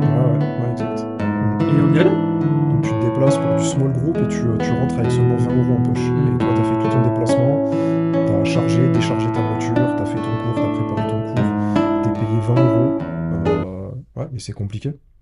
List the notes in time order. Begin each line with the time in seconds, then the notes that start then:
Already playing: A2 D3 B3
0.02 A3
0.41 B3
0.80 A3
1.20 G#2
1.60 E3
1.99 D4
2.41 D3
2.83 A2
3.27 E3 C#4
3.71 E2
4.15 G#3
4.60 B3
5.04 B2
5.50 B3
5.96 B2
6.40 A2
6.85 A3
7.29 C#4
7.72 E3
8.14 C#4
8.55 E3
8.95 A2
9.36 B3
9.76 D4
10.17 A3
10.57 D4
10.97 A3
11.37 G#2
11.76 D4 E4
12.15 A2
12.56 C#4 E4
13.00 E2
13.45 D4 G#4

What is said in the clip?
Ouais, ouais, ouais, exact. Mm. Et on y allait. Donc tu te déplaces pour du small group et tu, tu rentres avec seulement 20 euros en poche. Mm. Et toi, tu as fait tout ton déplacement, tu as chargé, déchargé ta voiture, tu as fait ton cours, tu as préparé ton cours, tu es payé 20 euros. Euh, ouais, mais c'est compliqué.